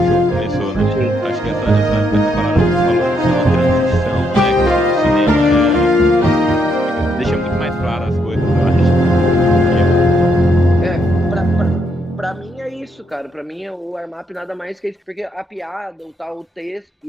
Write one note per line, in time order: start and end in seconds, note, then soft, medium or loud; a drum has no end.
0.00 0.50 F2 loud
0.00 0.55 F3 medium
0.00 0.54 G#3 medium
0.00 0.31 F4 loud
0.00 0.32 F4 medium
0.00 0.30 G#4 medium
0.00 2.54 C5 medium
0.00 0.30 F5 medium
0.00 0.31 F5 medium
0.00 0.57 F5 medium
0.08 0.17 F1 medium
0.08 0.16 F2 medium
0.08 0.17 G4 medium
0.08 0.19 C5 medium
0.08 0.18 G#5 medium
0.30 0.40 F1 medium
0.30 0.39 F2 medium
0.30 0.47 A#3 medium
0.30 0.46 A#3 medium
0.30 0.40 G#4 medium
0.30 0.46 A#4 medium
0.30 0.47 A#4 medium
0.30 0.41 C5 medium
0.30 0.41 G#5 medium
0.46 0.60 D4 medium
0.46 0.60 D5 medium
0.46 0.61 D5 medium
0.53 0.62 F1 medium
0.53 0.62 F2 medium
0.53 0.62 F4 medium
0.53 0.63 C5 medium
0.53 0.63 G#5 medium
0.61 0.68 D4 medium
0.61 0.67 D5 medium
0.61 0.77 D5 medium
0.75 0.84 G#1 medium
0.75 0.85 G#2 medium
0.75 2.53 D#3 medium
0.75 2.53 A#3 medium
0.75 1.20 C4 medium
0.75 1.21 C4 loud
0.75 0.99 G#4 medium
0.75 2.52 A#4 medium
0.75 2.54 A#4 medium
0.75 1.22 C5 medium
0.75 2.53 D#5 medium
0.75 4.31 G#5 medium
0.99 1.07 G#1 medium
0.99 1.07 G#2 medium
0.99 1.08 G4 medium
1.21 1.36 F4 loud
1.21 1.37 F4 loud
1.21 1.37 F5 medium
1.21 1.38 F5 medium
1.37 1.51 D#4 medium
1.37 1.53 D#4 medium
1.37 1.52 D#5 medium
1.44 1.52 G#1 medium
1.44 1.53 G#2 medium
1.44 1.54 D#4 medium
1.52 1.68 D4 medium
1.52 1.67 D4 loud
1.52 1.67 D5 medium
1.52 1.58 D5 medium
1.66 1.75 G#1 medium
1.66 1.75 G#2 medium
1.66 2.10 D#4 medium
1.66 2.10 D#4 loud
1.66 1.88 G#4 medium
1.66 2.09 D#5 medium
1.66 2.11 D#5 loud
1.90 1.98 G#1 medium
1.90 1.98 G#2 medium
1.90 1.99 G4 medium
2.11 2.19 G#1 medium
2.11 2.20 G#2 medium
2.11 2.56 D#4 loud
2.11 2.21 G#4 medium
2.11 2.55 D#5 medium
2.11 2.56 D#5 loud
2.34 2.42 G#1 medium
2.34 2.42 G#2 medium
2.34 2.43 D#4 medium
2.56 2.64 F1 loud
2.56 2.64 F2 loud
2.56 3.20 F2 loud
2.56 4.33 C3 medium
2.56 4.36 G#3 medium
2.56 3.01 F4 loud
2.56 3.03 F4 loud
2.56 2.78 G#4 loud
2.56 5.23 C5 medium
2.56 4.32 C5 medium
2.56 5.24 C5 medium
2.56 4.32 F5 medium
2.56 3.00 F5 loud
2.79 2.87 F1 medium
2.79 2.87 F2 medium
2.79 2.87 G4 medium
3.01 3.16 C4 loud
3.01 3.15 C4 loud
3.01 3.16 C5 medium
3.01 3.16 C5 loud
3.16 3.33 D#4 loud
3.16 3.32 D#4 loud
3.16 3.31 D#5 loud
3.23 3.33 F1 medium
3.23 3.31 F2 medium
3.23 3.31 F4 medium
3.31 3.45 D4 medium
3.31 3.47 D4 loud
3.31 3.46 D5 medium
3.46 3.54 F1 loud
3.46 3.54 F2 loud
3.46 3.90 C4 loud
3.46 3.67 G#4 loud
3.46 3.90 C5 medium
3.46 3.91 C5 loud
3.68 3.77 F1 medium
3.68 3.76 F2 medium
3.68 3.76 G4 medium
3.90 4.00 F1 medium
3.90 3.99 F2 medium
3.90 3.98 G#4 medium
4.13 4.21 F1 medium
4.13 4.21 F2 medium
4.13 4.21 F4 medium
4.35 4.44 C2 loud
4.35 4.45 C2 loud
4.35 5.26 D#3 loud
4.35 5.28 G3 loud
4.35 4.57 G4 loud
4.35 4.49 G4 loud
4.35 4.64 G4 loud
4.35 5.24 C5 loud
4.35 5.26 D#5 medium
4.35 5.29 D#5 loud
4.35 4.63 G5 loud
4.35 4.64 G5 loud
4.59 4.67 C2 medium
4.59 4.67 F4 medium
4.65 4.79 F4 loud
4.65 4.96 F4 loud
4.65 4.96 F5 loud
4.65 4.97 F5 loud
4.96 5.27 D#4 loud
4.96 5.27 D#5 loud
4.96 5.28 D#5 loud
5.04 5.12 C2 medium
5.04 5.13 D#4 medium
5.26 5.35 D2 loud
5.26 5.36 D2 loud
5.26 6.23 F3 medium
5.26 7.22 A#3 loud
5.26 5.74 D4 loud
5.26 5.74 A#4 loud
5.26 5.49 A#4 loud
5.26 5.74 D5 loud
5.26 5.73 D5 loud
5.26 6.21 F5 medium
5.26 5.73 F5 medium
5.51 5.59 D2 medium
5.51 5.60 D2 medium
5.51 5.59 G#4 medium
5.73 5.82 D2 medium
5.73 5.83 D2 medium
5.73 6.23 F4 loud
5.73 6.24 F4 loud
5.73 5.83 A#4 medium
5.73 6.22 A#4 loud
5.73 6.23 F5 loud
5.73 6.24 F5 medium
5.73 6.23 F5 loud
5.98 6.06 D2 medium
5.98 6.08 D2 medium
5.98 6.07 F4 medium
6.22 6.31 D#2 loud
6.22 6.33 D#2 loud
6.22 7.26 G3 medium
6.22 6.72 D#4 loud
6.22 6.46 G4 loud
6.22 7.27 A#4 medium
6.22 6.72 D#5 loud
6.22 7.25 D#5 medium
6.22 7.26 G5 medium
6.22 7.25 G5 medium
6.48 6.56 D#2 medium
6.48 6.57 D#2 medium
6.48 6.56 F4 medium
6.72 6.89 C4 medium
6.72 6.90 C4 loud
6.72 6.79 C5 medium
6.72 6.90 C5 loud
6.89 7.08 A#3 medium
6.89 6.96 A#4 medium
6.89 7.08 A#4 medium
6.98 7.06 D#2 medium
6.98 7.08 D#2 medium
6.98 7.07 D#4 medium
7.06 7.24 G3 medium
7.06 7.26 G3 medium
7.06 7.25 G4 medium
7.06 7.14 G4 medium
7.24 7.34 F1 medium
7.24 7.33 F2 medium
7.24 7.32 F2 soft
7.24 8.07 F3 medium
7.24 8.05 G#3 medium
7.24 8.07 C4 medium
7.24 8.05 G#4 medium
7.24 8.07 G#4 medium
7.24 7.50 G#4 medium
7.24 8.07 C5 medium
7.24 8.10 C5 medium
7.24 8.07 F5 medium
7.24 8.10 F5 medium
7.33 7.41 F2 soft
7.42 7.50 F2 soft
7.51 7.60 F1 medium
7.51 7.58 F2 soft
7.51 7.60 F2 medium
7.51 7.59 G4 medium
7.60 7.68 F2 medium
7.69 7.77 F2 medium
7.78 7.88 F1 medium
7.78 7.87 F2 medium
7.78 8.05 F4 medium
7.88 7.96 F2 medium
7.97 8.05 F2 medium
8.06 8.15 F1 medium
8.06 8.14 F2 medium
8.06 8.33 G#4 medium
8.15 8.24 F2 medium
8.25 8.33 F2 loud
8.34 11.68 F1 medium
8.34 11.68 F2 medium
8.34 8.41 F2 loud
8.34 11.68 F3 medium
8.34 11.68 G#3 medium
8.34 11.67 C4 medium
8.34 11.68 F4 loud
8.34 11.68 G#4 medium
8.34 11.68 C5 medium
8.34 11.69 C5 medium
8.34 11.68 F5 medium
8.34 11.69 F5 medium
8.34 11.68 G#5 medium
8.34 tam-tam medium
8.41 8.48 F2 medium
8.48 8.54 F2 medium
8.54 8.61 F2 medium
8.61 8.67 F2 medium
8.67 8.73 F2 medium
8.73 8.79 F2 loud
8.80 8.86 F2 medium
8.86 8.93 F2 loud
8.93 8.99 F2 medium
8.99 9.05 F2 medium
9.05 9.12 F2 medium
9.12 9.18 F2 medium
9.18 9.24 F2 medium
9.24 9.31 F2 medium
9.31 9.37 F2 medium
9.38 9.44 F2 loud
9.44 9.50 F2 medium
9.50 9.56 F2 medium
9.57 9.63 F2 medium
9.63 9.70 F2 loud
9.70 9.76 F2 medium
9.76 9.81 F2 medium
9.81 9.88 F2 medium
9.88 9.94 F2 loud
9.94 10.00 F2 medium
10.00 10.06 F2 medium
10.06 10.13 F2 medium
10.13 10.19 F2 medium
10.19 10.25 F2 medium
10.25 10.31 F2 loud
10.31 10.37 F2 medium
10.37 10.43 F2 loud
10.43 10.50 F2 medium
10.50 10.57 F2 medium
10.57 10.63 F2 medium
10.64 10.70 F2 medium
10.70 10.77 F2 medium
10.77 10.82 F2 loud
10.82 10.89 F2 medium
10.89 10.95 F2 medium
10.95 11.02 F2 medium
11.02 11.08 F2 medium
11.08 11.15 F2 medium
11.15 11.21 F2 loud
11.22 11.27 F2 medium
11.27 11.34 F2 loud
11.34 11.40 F2 medium
11.40 11.46 F2 medium
11.47 11.53 F2 medium
11.53 11.59 F2 medium
11.60 11.65 F2 medium
11.65 11.72 F2 medium